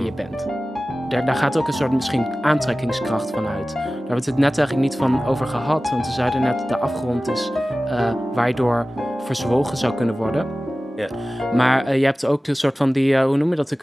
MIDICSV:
0, 0, Header, 1, 2, 480
1, 0, Start_track
1, 0, Tempo, 425532
1, 38, Time_signature, 4, 2, 24, 8
1, 13420, End_track
2, 0, Start_track
2, 0, Title_t, "Grand piano"
2, 0, Program_c, 0, 0
2, 46, Note_on_c, 0, 29, 66
2, 372, Note_on_c, 0, 74, 88
2, 457, Note_off_c, 0, 29, 0
2, 515, Note_on_c, 0, 56, 44
2, 519, Note_on_c, 0, 58, 43
2, 521, Note_on_c, 0, 60, 36
2, 521, Note_on_c, 0, 62, 45
2, 524, Note_off_c, 0, 74, 0
2, 525, Note_on_c, 0, 67, 52
2, 554, Note_on_c, 0, 77, 82
2, 838, Note_off_c, 0, 77, 0
2, 845, Note_off_c, 0, 56, 0
2, 846, Note_off_c, 0, 58, 0
2, 847, Note_off_c, 0, 60, 0
2, 848, Note_off_c, 0, 62, 0
2, 850, Note_off_c, 0, 67, 0
2, 850, Note_on_c, 0, 80, 92
2, 995, Note_on_c, 0, 29, 58
2, 996, Note_on_c, 0, 41, 61
2, 1003, Note_off_c, 0, 80, 0
2, 1017, Note_on_c, 0, 79, 83
2, 1305, Note_on_c, 0, 77, 93
2, 1309, Note_off_c, 0, 79, 0
2, 1411, Note_off_c, 0, 29, 0
2, 1411, Note_off_c, 0, 41, 0
2, 1470, Note_off_c, 0, 77, 0
2, 1471, Note_on_c, 0, 56, 51
2, 1472, Note_on_c, 0, 60, 52
2, 1473, Note_on_c, 0, 58, 47
2, 1477, Note_on_c, 0, 62, 49
2, 1479, Note_on_c, 0, 67, 58
2, 1489, Note_on_c, 0, 80, 91
2, 1785, Note_off_c, 0, 80, 0
2, 1802, Note_off_c, 0, 56, 0
2, 1802, Note_off_c, 0, 60, 0
2, 1803, Note_off_c, 0, 58, 0
2, 1805, Note_off_c, 0, 62, 0
2, 1806, Note_off_c, 0, 67, 0
2, 1806, Note_on_c, 0, 82, 98
2, 1950, Note_on_c, 0, 57, 65
2, 1955, Note_on_c, 0, 41, 68
2, 1961, Note_off_c, 0, 82, 0
2, 1976, Note_on_c, 0, 81, 68
2, 2268, Note_off_c, 0, 81, 0
2, 2276, Note_on_c, 0, 79, 85
2, 2367, Note_off_c, 0, 57, 0
2, 2370, Note_off_c, 0, 41, 0
2, 2434, Note_on_c, 0, 55, 45
2, 2435, Note_off_c, 0, 79, 0
2, 2436, Note_on_c, 0, 62, 41
2, 2437, Note_on_c, 0, 57, 40
2, 2439, Note_on_c, 0, 65, 48
2, 2440, Note_on_c, 0, 63, 41
2, 2464, Note_on_c, 0, 77, 91
2, 2752, Note_off_c, 0, 77, 0
2, 2763, Note_off_c, 0, 55, 0
2, 2764, Note_off_c, 0, 57, 0
2, 2764, Note_off_c, 0, 62, 0
2, 2765, Note_off_c, 0, 65, 0
2, 2766, Note_off_c, 0, 63, 0
2, 2773, Note_on_c, 0, 76, 87
2, 2912, Note_on_c, 0, 36, 57
2, 2914, Note_on_c, 0, 48, 62
2, 2923, Note_off_c, 0, 76, 0
2, 2928, Note_on_c, 0, 75, 81
2, 3223, Note_off_c, 0, 75, 0
2, 3264, Note_on_c, 0, 72, 89
2, 3327, Note_off_c, 0, 36, 0
2, 3329, Note_off_c, 0, 48, 0
2, 3394, Note_on_c, 0, 55, 48
2, 3395, Note_on_c, 0, 57, 46
2, 3395, Note_on_c, 0, 62, 49
2, 3399, Note_on_c, 0, 65, 62
2, 3402, Note_on_c, 0, 63, 50
2, 3408, Note_off_c, 0, 72, 0
2, 3446, Note_on_c, 0, 74, 92
2, 3721, Note_off_c, 0, 55, 0
2, 3722, Note_off_c, 0, 57, 0
2, 3722, Note_off_c, 0, 62, 0
2, 3722, Note_off_c, 0, 74, 0
2, 3724, Note_off_c, 0, 65, 0
2, 3726, Note_off_c, 0, 63, 0
2, 3765, Note_on_c, 0, 72, 84
2, 3875, Note_on_c, 0, 39, 71
2, 3899, Note_off_c, 0, 72, 0
2, 3939, Note_on_c, 0, 73, 75
2, 4209, Note_off_c, 0, 73, 0
2, 4238, Note_on_c, 0, 77, 96
2, 4288, Note_off_c, 0, 39, 0
2, 4323, Note_off_c, 0, 77, 0
2, 4346, Note_on_c, 0, 55, 47
2, 4347, Note_on_c, 0, 60, 41
2, 4351, Note_on_c, 0, 61, 40
2, 4351, Note_on_c, 0, 63, 42
2, 4355, Note_on_c, 0, 65, 46
2, 4677, Note_off_c, 0, 55, 0
2, 4677, Note_off_c, 0, 60, 0
2, 4679, Note_off_c, 0, 61, 0
2, 4679, Note_off_c, 0, 63, 0
2, 4681, Note_off_c, 0, 65, 0
2, 4828, Note_on_c, 0, 34, 59
2, 5244, Note_off_c, 0, 34, 0
2, 5304, Note_on_c, 0, 55, 51
2, 5305, Note_on_c, 0, 60, 49
2, 5307, Note_on_c, 0, 61, 48
2, 5314, Note_on_c, 0, 63, 54
2, 5314, Note_on_c, 0, 65, 63
2, 5635, Note_off_c, 0, 55, 0
2, 5635, Note_off_c, 0, 60, 0
2, 5636, Note_off_c, 0, 61, 0
2, 5636, Note_on_c, 0, 82, 92
2, 5640, Note_off_c, 0, 63, 0
2, 5640, Note_off_c, 0, 65, 0
2, 5786, Note_on_c, 0, 80, 78
2, 5787, Note_on_c, 0, 34, 75
2, 5791, Note_on_c, 0, 50, 74
2, 5792, Note_off_c, 0, 82, 0
2, 6089, Note_off_c, 0, 80, 0
2, 6115, Note_on_c, 0, 72, 68
2, 6202, Note_off_c, 0, 34, 0
2, 6204, Note_off_c, 0, 50, 0
2, 6262, Note_on_c, 0, 58, 41
2, 6264, Note_on_c, 0, 56, 46
2, 6267, Note_on_c, 0, 60, 42
2, 6271, Note_off_c, 0, 72, 0
2, 6271, Note_on_c, 0, 67, 53
2, 6273, Note_on_c, 0, 62, 47
2, 6293, Note_on_c, 0, 77, 81
2, 6583, Note_off_c, 0, 77, 0
2, 6593, Note_off_c, 0, 58, 0
2, 6594, Note_off_c, 0, 56, 0
2, 6594, Note_on_c, 0, 80, 114
2, 6596, Note_off_c, 0, 60, 0
2, 6598, Note_off_c, 0, 67, 0
2, 6599, Note_off_c, 0, 62, 0
2, 6743, Note_on_c, 0, 29, 67
2, 6746, Note_on_c, 0, 41, 59
2, 6750, Note_off_c, 0, 80, 0
2, 6768, Note_on_c, 0, 79, 94
2, 7060, Note_off_c, 0, 79, 0
2, 7072, Note_on_c, 0, 80, 110
2, 7159, Note_off_c, 0, 29, 0
2, 7161, Note_off_c, 0, 41, 0
2, 7225, Note_on_c, 0, 56, 56
2, 7226, Note_on_c, 0, 58, 55
2, 7228, Note_on_c, 0, 62, 52
2, 7229, Note_off_c, 0, 80, 0
2, 7229, Note_on_c, 0, 60, 49
2, 7233, Note_on_c, 0, 67, 65
2, 7251, Note_on_c, 0, 77, 104
2, 7541, Note_off_c, 0, 77, 0
2, 7551, Note_on_c, 0, 74, 92
2, 7554, Note_off_c, 0, 56, 0
2, 7554, Note_off_c, 0, 58, 0
2, 7555, Note_off_c, 0, 62, 0
2, 7556, Note_off_c, 0, 60, 0
2, 7558, Note_off_c, 0, 67, 0
2, 7708, Note_off_c, 0, 74, 0
2, 7712, Note_on_c, 0, 41, 70
2, 7731, Note_on_c, 0, 75, 81
2, 8021, Note_off_c, 0, 75, 0
2, 8053, Note_on_c, 0, 67, 78
2, 8124, Note_off_c, 0, 41, 0
2, 8194, Note_on_c, 0, 55, 47
2, 8194, Note_on_c, 0, 57, 49
2, 8198, Note_on_c, 0, 63, 44
2, 8199, Note_on_c, 0, 62, 43
2, 8200, Note_off_c, 0, 67, 0
2, 8202, Note_on_c, 0, 65, 58
2, 8218, Note_on_c, 0, 72, 94
2, 8505, Note_off_c, 0, 72, 0
2, 8519, Note_off_c, 0, 55, 0
2, 8519, Note_off_c, 0, 57, 0
2, 8520, Note_off_c, 0, 63, 0
2, 8521, Note_off_c, 0, 62, 0
2, 8521, Note_on_c, 0, 75, 108
2, 8522, Note_off_c, 0, 65, 0
2, 8673, Note_off_c, 0, 75, 0
2, 8685, Note_on_c, 0, 36, 61
2, 8711, Note_on_c, 0, 74, 82
2, 8991, Note_off_c, 0, 74, 0
2, 9017, Note_on_c, 0, 67, 109
2, 9092, Note_off_c, 0, 36, 0
2, 9106, Note_off_c, 0, 67, 0
2, 9151, Note_on_c, 0, 55, 55
2, 9152, Note_on_c, 0, 57, 52
2, 9153, Note_on_c, 0, 62, 52
2, 9156, Note_on_c, 0, 63, 51
2, 9158, Note_on_c, 0, 65, 62
2, 9477, Note_off_c, 0, 55, 0
2, 9478, Note_off_c, 0, 57, 0
2, 9479, Note_off_c, 0, 62, 0
2, 9480, Note_off_c, 0, 63, 0
2, 9481, Note_off_c, 0, 65, 0
2, 9632, Note_on_c, 0, 34, 71
2, 10046, Note_off_c, 0, 34, 0
2, 10107, Note_on_c, 0, 56, 42
2, 10107, Note_on_c, 0, 58, 45
2, 10112, Note_on_c, 0, 62, 45
2, 10116, Note_on_c, 0, 60, 41
2, 10117, Note_on_c, 0, 67, 47
2, 10125, Note_on_c, 0, 80, 86
2, 10132, Note_on_c, 0, 74, 60
2, 10140, Note_on_c, 0, 72, 64
2, 10436, Note_off_c, 0, 58, 0
2, 10437, Note_off_c, 0, 56, 0
2, 10439, Note_off_c, 0, 62, 0
2, 10441, Note_off_c, 0, 60, 0
2, 10442, Note_off_c, 0, 67, 0
2, 10592, Note_on_c, 0, 41, 64
2, 10594, Note_on_c, 0, 29, 60
2, 10606, Note_off_c, 0, 74, 0
2, 10606, Note_on_c, 0, 79, 85
2, 10608, Note_off_c, 0, 72, 0
2, 10612, Note_off_c, 0, 80, 0
2, 10623, Note_on_c, 0, 74, 56
2, 10625, Note_on_c, 0, 72, 57
2, 11007, Note_off_c, 0, 41, 0
2, 11008, Note_off_c, 0, 29, 0
2, 11064, Note_on_c, 0, 56, 57
2, 11065, Note_on_c, 0, 58, 49
2, 11068, Note_on_c, 0, 62, 47
2, 11069, Note_on_c, 0, 60, 51
2, 11076, Note_on_c, 0, 67, 57
2, 11093, Note_off_c, 0, 79, 0
2, 11100, Note_off_c, 0, 74, 0
2, 11102, Note_on_c, 0, 77, 81
2, 11110, Note_on_c, 0, 68, 63
2, 11117, Note_on_c, 0, 74, 54
2, 11397, Note_off_c, 0, 56, 0
2, 11397, Note_off_c, 0, 58, 0
2, 11399, Note_off_c, 0, 60, 0
2, 11399, Note_off_c, 0, 62, 0
2, 11403, Note_off_c, 0, 67, 0
2, 11525, Note_off_c, 0, 72, 0
2, 11540, Note_off_c, 0, 68, 0
2, 11543, Note_off_c, 0, 74, 0
2, 11548, Note_on_c, 0, 39, 66
2, 11552, Note_on_c, 0, 55, 68
2, 11566, Note_on_c, 0, 73, 70
2, 11582, Note_off_c, 0, 77, 0
2, 11583, Note_on_c, 0, 67, 51
2, 11587, Note_on_c, 0, 65, 47
2, 11966, Note_off_c, 0, 39, 0
2, 11969, Note_off_c, 0, 55, 0
2, 12020, Note_off_c, 0, 65, 0
2, 12027, Note_on_c, 0, 55, 43
2, 12031, Note_on_c, 0, 61, 43
2, 12033, Note_on_c, 0, 60, 41
2, 12036, Note_on_c, 0, 63, 43
2, 12037, Note_on_c, 0, 65, 48
2, 12361, Note_off_c, 0, 55, 0
2, 12362, Note_off_c, 0, 61, 0
2, 12363, Note_off_c, 0, 60, 0
2, 12365, Note_off_c, 0, 63, 0
2, 12365, Note_off_c, 0, 65, 0
2, 12478, Note_off_c, 0, 73, 0
2, 12487, Note_off_c, 0, 67, 0
2, 12523, Note_on_c, 0, 46, 63
2, 12524, Note_on_c, 0, 34, 65
2, 12856, Note_on_c, 0, 77, 92
2, 12873, Note_on_c, 0, 70, 64
2, 12875, Note_on_c, 0, 73, 67
2, 12937, Note_off_c, 0, 34, 0
2, 12937, Note_off_c, 0, 46, 0
2, 12993, Note_on_c, 0, 55, 53
2, 12996, Note_on_c, 0, 60, 53
2, 13000, Note_on_c, 0, 61, 48
2, 13002, Note_on_c, 0, 65, 63
2, 13006, Note_on_c, 0, 63, 50
2, 13292, Note_off_c, 0, 77, 0
2, 13326, Note_off_c, 0, 55, 0
2, 13328, Note_off_c, 0, 60, 0
2, 13329, Note_off_c, 0, 61, 0
2, 13330, Note_off_c, 0, 65, 0
2, 13333, Note_off_c, 0, 63, 0
2, 13420, Note_off_c, 0, 70, 0
2, 13420, Note_off_c, 0, 73, 0
2, 13420, End_track
0, 0, End_of_file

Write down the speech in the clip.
je bent. Daar, daar gaat ook een soort misschien aantrekkingskracht van uit. Daar hebben we het net eigenlijk niet van Mm. over gehad. Want we zeiden net, de afgrond is eh waardoor verzwolgen zou kunnen worden. Maar eh, je hebt ook een soort van die, eh, hoe noem je dat ook